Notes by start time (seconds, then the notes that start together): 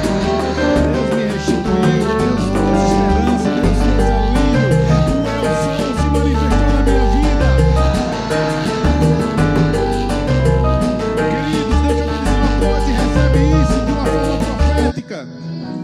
Already playing: A1 D#3 D#4 D#5
0.03 D#3 G3, high bongo, high conga, high timbale, low timbale, short guiro, maracas
0.21 D#2 F3 G3 A3 G4 G5, high conga, high timbale, short guiro, maracas
0.39 A3 C4, high bongo, high conga, long guiro, maracas
0.56 C3 A#3 C4 D4 C5, high bongo, high conga
0.75 D2 D#3 D#4 D#5, high bongo, low bongo, high conga, high timbale, low timbale, short guiro, maracas
0.93 C3 A3 C4 C5, high bongo, high conga, high timbale, short guiro, maracas
1.11 high bongo, high conga, high timbale, long guiro, maracas
1.29 G3 G4 G5, high bongo, high conga, high timbale, maracas
1.47 D3 F3, high bongo, high conga, low timbale, short guiro, maracas
1.65 D2 D3 F#3 A3 A4 A5, high conga, high timbale, short guiro, maracas
1.83 C4 C5 C6, high bongo, high conga, low conga, high timbale, long guiro, maracas
2.01 F#3 A3 A4 A5, high bongo, high conga, maracas
2.19 G1, high bongo, low bongo, high conga, high timbale, low timbale, short guiro, maracas
2.37 D3 G3 D4 D5 D6, high bongo, short guiro, maracas
2.55 D3 D4 D5, high bongo, high conga, high timbale, long guiro, maracas
2.67 high timbale
2.72 F3 F4 F5, high bongo, high conga
2.79 high timbale
2.91 high bongo, high conga, high timbale, short guiro, maracas
3.03 high timbale
3.08 D2 G3 G4 G5, high conga, short guiro, maracas
3.15 high timbale
3.27 high bongo, high conga, low timbale, long guiro, maracas
3.40 low timbale
3.45 D3 D4 D5, high bongo, high conga
3.52 low timbale
3.63 G1 F3 F4 F5, high bongo, low bongo, high conga, low timbale, short guiro, maracas
3.76 low timbale
3.80 D3 D4 D5, high bongo, high conga, short guiro, maracas
3.88 low timbale
3.99 G3 G4 G5, cowbell, high conga, low agogo, long guiro, maracas
4.18 high conga, low agogo
4.35 D3 D4 D5, cowbell, high conga, low timbale, short guiro, maracas
4.53 C2 C4 C5 C6, cowbell, high conga, low agogo, short guiro, maracas
4.71 cowbell, high conga, low conga, low agogo, long guiro, maracas
4.89 D#4 D#5 D#6, high conga, low conga
5.07 A1, cowbell, high conga, low timbale, low agogo, short guiro, maracas
5.25 A3 A4 A5, cowbell, short guiro, maracas
5.42 D#3 D#4 D#5, cowbell, high conga, low agogo, long guiro, maracas
5.60 high conga, maracas
5.79 A3 A4 A5, cowbell, high conga, low timbale, low agogo, short guiro, maracas
5.97 D2 D4 D5 D6, cowbell, high conga, low agogo, short guiro, maracas
6.14 cowbell, high conga, long guiro, maracas
6.33 A3 A4 A5, high conga, low agogo
6.50 G1 D3 D4 D5, cowbell, high conga, low timbale, low agogo, short guiro, maracas
6.68 cowbell, high conga, short guiro, maracas
6.86 G3 G4 G5, cowbell, high conga, low agogo, long guiro, maracas
7.04 high conga, low agogo
7.22 D3 D4 D5, cowbell, high conga, low timbale, short guiro, maracas
7.40 C2 C4 C5 C6, cowbell, high conga, low agogo, short guiro, maracas
7.58 cowbell, high conga, low conga, low agogo, long guiro, maracas
7.76 D#4 D#5 D#6, high conga, maracas
7.94 A1, cowbell, high conga, low timbale, low agogo, short guiro, maracas
8.12 A3 A4 A5, cowbell, short guiro, maracas
8.30 D#3 D#4 D#5, cowbell, high conga, low agogo, long guiro, maracas
8.47 high conga, maracas
8.65 A3 A4 A5, cowbell, high conga, low timbale, low agogo, short guiro, maracas
8.84 D2 D4 D5 D6, cowbell, high bongo, high conga, low agogo, short guiro, maracas
9.01 cowbell, high bongo, low conga, long guiro, maracas
9.19 A3 A4 A5, high conga, low agogo, maracas
9.37 G1 D3 D4 D5, cowbell, low conga, low timbale, low agogo, short guiro, maracas
9.56 cowbell, low bongo, low conga, short guiro, maracas
9.73 G3 G4 G5, cowbell, low agogo, long guiro, maracas
9.91 high conga, low agogo, maracas
10.09 D3 D4 D5, cowbell, high conga, low timbale, short guiro, maracas
10.27 C2 C4 C5 C6, cowbell, high conga, low agogo, short guiro, maracas
10.45 cowbell, high conga, low conga, low agogo, long guiro, maracas
10.64 D#4 D#5 D#6, high conga
10.81 A1, cowbell, high conga, low timbale, low agogo, short guiro, maracas
10.99 A3 A4 A5, cowbell, short guiro, maracas
11.16 D#3 D#4 D#5, cowbell, high conga, low agogo, long guiro, maracas
11.35 high conga
11.53 A3 A4 A5, cowbell, high conga, low timbale, low agogo, short guiro, maracas
11.71 D2 D4 D5 D6, cowbell, high conga, low agogo, short guiro, maracas
11.88 cowbell, high conga, long guiro, maracas
12.06 A3 A4 A5, high conga, low agogo
12.25 G1 D3 D4 D5, cowbell, high conga, low timbale, low agogo, short guiro, maracas
12.43 cowbell, high conga, short guiro, maracas
12.61 G3 G4 G5, cowbell, high conga, low agogo, long guiro, maracas
12.79 high conga, low agogo, maracas
12.98 D3 D4 D5, cowbell, high conga, low timbale, short guiro, maracas
13.15 C2 C4 C5 C6, cowbell, high conga, low agogo, short guiro, maracas
13.33 cowbell, high conga, low conga, low agogo, long guiro, maracas
13.51 D#4 D#5 D#6, high conga, low conga
13.69 A1, cowbell, high conga, low timbale, low agogo, short guiro, maracas
13.87 A3 A4 A5, cowbell, high conga, short guiro, maracas
14.04 D#3 D#4 D#5, cowbell, high conga, high timbale, low agogo, long guiro, maracas
14.23 high conga, high timbale, maracas
14.40 A3 A4 A5, cowbell, high conga, high timbale, low agogo, short guiro, maracas
14.59 D2 D4 D5 D6, cowbell, high conga, low agogo, short guiro, maracas
14.77 cowbell, high conga, low timbale, long guiro, maracas